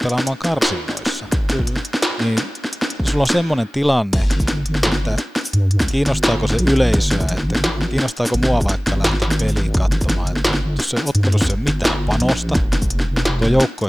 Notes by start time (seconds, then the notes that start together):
0.01 snare
0.09 closed hi-hat
0.18 snare
0.27 closed hi-hat
0.44 snare, closed hi-hat
0.62 snare, closed hi-hat
0.89 snare
0.97 closed hi-hat
1.06 snare
1.15 closed hi-hat
1.32 kick, snare, closed hi-hat
1.50 snare, closed hi-hat
1.59 kick
1.67 closed hi-hat
1.76 snare
1.85 closed hi-hat
1.94 snare
2.02 snare, closed hi-hat
2.20 snare
2.38 snare, closed hi-hat
2.55 closed hi-hat
2.64 snare
2.73 closed hi-hat
2.82 snare
2.90 closed hi-hat
3.00 kick
3.08 snare, closed hi-hat
3.25 closed hi-hat
3.30 snare
4.13 G1, kick, closed hi-hat, crash
4.31 snare, closed hi-hat
4.40 kick, shaker
4.48 snare, closed hi-hat
4.66 closed hi-hat
4.75 snare
4.83 snare, closed hi-hat
4.92 snare
5.18 snare, closed hi-hat
5.36 snare, closed hi-hat
5.38 closed hi-hat
5.41 closed hi-hat
5.44 closed hi-hat, shaker
5.46 closed hi-hat
5.49 closed hi-hat
5.51 closed hi-hat
5.53 G2, closed hi-hat
5.71 closed hi-hat
5.80 kick, snare, shaker
5.88 closed hi-hat
6.06 G1, snare, closed hi-hat
6.24 snare, closed hi-hat
6.50 snare
6.59 A#1, closed hi-hat
6.68 snare
6.76 closed hi-hat
6.94 G#1, kick, snare, closed hi-hat
7.11 snare, closed hi-hat
7.20 kick, shaker
7.29 closed hi-hat
7.38 snare
7.55 snare
7.64 snare, closed hi-hat
7.81 snare
7.99 snare
8.08 closed hi-hat
8.17 closed hi-hat
8.26 snare, shaker
8.34 G#1, closed hi-hat
8.43 snare
8.61 kick, shaker
8.69 snare, closed hi-hat
8.87 G#1, snare, closed hi-hat
9.04 snare, closed hi-hat
9.14 snare
9.22 snare
9.31 snare, shaker
9.39 closed hi-hat
9.49 shaker
9.57 snare, closed hi-hat
9.74 G1, kick, closed hi-hat
9.92 snare, closed hi-hat
10.01 kick, shaker
10.09 snare, closed hi-hat
10.27 closed hi-hat
10.36 snare
10.45 snare, closed hi-hat
10.54 snare
10.80 snare, closed hi-hat
10.97 snare, closed hi-hat
11.06 shaker
11.15 G2, closed hi-hat
11.24 snare
11.32 closed hi-hat
11.42 kick, snare, shaker
11.50 closed hi-hat
11.67 G1, snare, closed hi-hat
11.85 snare, closed hi-hat
12.12 snare
12.20 A#1, closed hi-hat
12.29 snare
12.38 closed hi-hat
12.55 F1, kick, snare, closed hi-hat
12.73 snare, closed hi-hat
12.82 kick, shaker
12.90 closed hi-hat
13.00 snare
13.17 snare
13.25 snare, closed hi-hat
13.43 snare
13.60 snare, closed hi-hat
13.78 closed hi-hat
13.81 closed hi-hat
13.84 closed hi-hat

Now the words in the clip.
pelaamaan karsinnoissa. Kyllä. Niin sulla on semmoinen tilanne, että kiinnostaako se yleisöä, että kiinnostaako mua vaikka lähteä peliin katsomaan, että tuossa ottelussa ei ole mitään panosta, tuo joukko